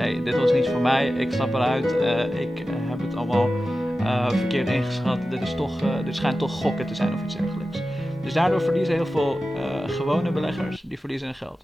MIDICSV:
0, 0, Header, 1, 2, 480
1, 0, Start_track
1, 0, Key_signature, 4, "major"
1, 0, Tempo, 666667
1, 954, Time_signature, 3, 2, 24, 8
1, 2869, Tempo, 696864
1, 3349, Tempo, 770218
1, 5269, Tempo, 701754
1, 7320, End_track
2, 0, Start_track
2, 0, Title_t, "Nylon-string guitar"
2, 0, Program_c, 0, 24
2, 0, Note_on_c, 0, 68, 76
2, 1, Note_on_c, 0, 52, 36
2, 7, Note_on_c, 0, 59, 45
2, 206, Note_off_c, 0, 68, 0
2, 226, Note_off_c, 0, 59, 0
2, 226, Note_on_c, 0, 71, 76
2, 227, Note_off_c, 0, 52, 0
2, 234, Note_on_c, 0, 52, 47
2, 236, Note_on_c, 0, 59, 48
2, 237, Note_on_c, 0, 63, 59
2, 350, Note_off_c, 0, 63, 0
2, 353, Note_off_c, 0, 71, 0
2, 358, Note_on_c, 0, 73, 81
2, 368, Note_on_c, 0, 64, 58
2, 471, Note_off_c, 0, 52, 0
2, 474, Note_off_c, 0, 59, 0
2, 476, Note_off_c, 0, 64, 0
2, 476, Note_off_c, 0, 73, 0
2, 479, Note_on_c, 0, 52, 48
2, 479, Note_on_c, 0, 75, 82
2, 482, Note_on_c, 0, 59, 49
2, 489, Note_on_c, 0, 68, 69
2, 707, Note_off_c, 0, 52, 0
2, 709, Note_off_c, 0, 59, 0
2, 716, Note_on_c, 0, 52, 44
2, 718, Note_on_c, 0, 59, 50
2, 929, Note_off_c, 0, 52, 0
2, 930, Note_off_c, 0, 59, 0
2, 930, Note_off_c, 0, 68, 0
2, 934, Note_off_c, 0, 75, 0
2, 955, Note_on_c, 0, 45, 57
2, 955, Note_on_c, 0, 73, 63
2, 960, Note_on_c, 0, 64, 51
2, 1177, Note_off_c, 0, 64, 0
2, 1181, Note_off_c, 0, 73, 0
2, 1184, Note_off_c, 0, 45, 0
2, 1193, Note_on_c, 0, 69, 75
2, 1198, Note_on_c, 0, 52, 46
2, 1202, Note_on_c, 0, 61, 57
2, 1308, Note_off_c, 0, 61, 0
2, 1311, Note_off_c, 0, 69, 0
2, 1319, Note_on_c, 0, 71, 72
2, 1327, Note_on_c, 0, 63, 59
2, 1427, Note_off_c, 0, 52, 0
2, 1431, Note_off_c, 0, 63, 0
2, 1435, Note_off_c, 0, 71, 0
2, 1436, Note_on_c, 0, 52, 40
2, 1436, Note_on_c, 0, 69, 69
2, 1447, Note_on_c, 0, 61, 49
2, 1667, Note_off_c, 0, 52, 0
2, 1673, Note_off_c, 0, 61, 0
2, 1675, Note_on_c, 0, 52, 50
2, 1682, Note_on_c, 0, 61, 58
2, 1910, Note_off_c, 0, 52, 0
2, 1913, Note_off_c, 0, 61, 0
2, 1918, Note_on_c, 0, 52, 49
2, 1922, Note_on_c, 0, 61, 56
2, 2128, Note_off_c, 0, 69, 0
2, 2144, Note_off_c, 0, 52, 0
2, 2146, Note_off_c, 0, 61, 0
2, 2153, Note_on_c, 0, 52, 46
2, 2156, Note_on_c, 0, 61, 50
2, 2368, Note_off_c, 0, 52, 0
2, 2369, Note_off_c, 0, 61, 0
2, 2393, Note_on_c, 0, 44, 66
2, 2396, Note_on_c, 0, 71, 74
2, 2401, Note_on_c, 0, 64, 60
2, 2623, Note_off_c, 0, 44, 0
2, 2634, Note_on_c, 0, 52, 47
2, 2636, Note_on_c, 0, 59, 58
2, 2848, Note_off_c, 0, 52, 0
2, 2848, Note_off_c, 0, 59, 0
2, 2872, Note_on_c, 0, 45, 65
2, 3078, Note_off_c, 0, 71, 0
2, 3081, Note_off_c, 0, 64, 0
2, 3099, Note_off_c, 0, 45, 0
2, 3102, Note_on_c, 0, 73, 91
2, 3107, Note_on_c, 0, 54, 52
2, 3109, Note_on_c, 0, 57, 59
2, 3111, Note_on_c, 0, 64, 70
2, 3326, Note_off_c, 0, 57, 0
2, 3327, Note_off_c, 0, 54, 0
2, 3334, Note_off_c, 0, 64, 0
2, 3338, Note_off_c, 0, 73, 0
2, 3340, Note_on_c, 0, 75, 97
2, 3347, Note_on_c, 0, 47, 74
2, 3350, Note_on_c, 0, 66, 64
2, 3571, Note_off_c, 0, 47, 0
2, 3579, Note_on_c, 0, 54, 45
2, 3580, Note_on_c, 0, 57, 46
2, 3745, Note_off_c, 0, 66, 0
2, 3748, Note_off_c, 0, 75, 0
2, 3775, Note_on_c, 0, 78, 57
2, 3793, Note_off_c, 0, 57, 0
2, 3794, Note_off_c, 0, 54, 0
2, 3806, Note_off_c, 0, 78, 0
2, 3809, Note_on_c, 0, 76, 75
2, 3819, Note_on_c, 0, 68, 58
2, 3820, Note_on_c, 0, 40, 55
2, 4056, Note_off_c, 0, 40, 0
2, 4059, Note_on_c, 0, 52, 45
2, 4064, Note_on_c, 0, 56, 44
2, 4298, Note_off_c, 0, 52, 0
2, 4298, Note_off_c, 0, 56, 0
2, 4305, Note_on_c, 0, 52, 42
2, 4308, Note_on_c, 0, 56, 38
2, 4544, Note_off_c, 0, 76, 0
2, 4550, Note_off_c, 0, 52, 0
2, 4552, Note_on_c, 0, 76, 77
2, 4555, Note_off_c, 0, 56, 0
2, 4557, Note_on_c, 0, 52, 39
2, 4563, Note_on_c, 0, 56, 47
2, 4777, Note_off_c, 0, 68, 0
2, 4787, Note_off_c, 0, 52, 0
2, 4788, Note_off_c, 0, 76, 0
2, 4790, Note_on_c, 0, 75, 69
2, 4792, Note_off_c, 0, 56, 0
2, 4794, Note_on_c, 0, 52, 42
2, 4799, Note_on_c, 0, 56, 43
2, 5027, Note_off_c, 0, 52, 0
2, 5032, Note_off_c, 0, 56, 0
2, 5035, Note_on_c, 0, 52, 38
2, 5039, Note_on_c, 0, 56, 41
2, 5243, Note_off_c, 0, 52, 0
2, 5244, Note_off_c, 0, 75, 0
2, 5245, Note_off_c, 0, 56, 0
2, 5258, Note_on_c, 0, 73, 58
2, 5265, Note_on_c, 0, 49, 48
2, 5418, Note_on_c, 0, 52, 38
2, 5590, Note_on_c, 0, 61, 39
2, 5731, Note_off_c, 0, 73, 0
2, 5747, Note_on_c, 0, 71, 64
2, 5752, Note_on_c, 0, 64, 35
2, 5926, Note_on_c, 0, 66, 32
2, 6061, Note_off_c, 0, 64, 0
2, 6069, Note_on_c, 0, 64, 41
2, 6154, Note_off_c, 0, 52, 0
2, 6216, Note_off_c, 0, 71, 0
2, 6226, Note_off_c, 0, 61, 0
2, 6229, Note_on_c, 0, 69, 72
2, 6235, Note_on_c, 0, 61, 43
2, 6390, Note_off_c, 0, 64, 0
2, 6398, Note_on_c, 0, 64, 43
2, 6550, Note_off_c, 0, 61, 0
2, 6558, Note_on_c, 0, 61, 38
2, 6645, Note_off_c, 0, 66, 0
2, 6692, Note_off_c, 0, 49, 0
2, 6697, Note_off_c, 0, 69, 0
2, 6717, Note_on_c, 0, 48, 47
2, 6719, Note_on_c, 0, 68, 61
2, 6720, Note_off_c, 0, 61, 0
2, 6721, Note_off_c, 0, 64, 0
2, 6884, Note_on_c, 0, 54, 39
2, 7037, Note_on_c, 0, 63, 43
2, 7173, Note_off_c, 0, 68, 0
2, 7187, Note_off_c, 0, 54, 0
2, 7194, Note_on_c, 0, 54, 41
2, 7194, Note_on_c, 0, 66, 57
2, 7320, Note_off_c, 0, 48, 0
2, 7320, Note_off_c, 0, 54, 0
2, 7320, Note_off_c, 0, 63, 0
2, 7320, Note_off_c, 0, 66, 0
2, 7320, End_track
0, 0, End_of_file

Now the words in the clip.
Hey, dit was niet voor mij, ik stap eruit, ik heb het allemaal verkeerd ingeschat. Dit, is toch, dit schijnt toch gokken te zijn of iets dergelijks. Dus daardoor verliezen heel veel uh, gewone beleggers, die verliezen hun geld.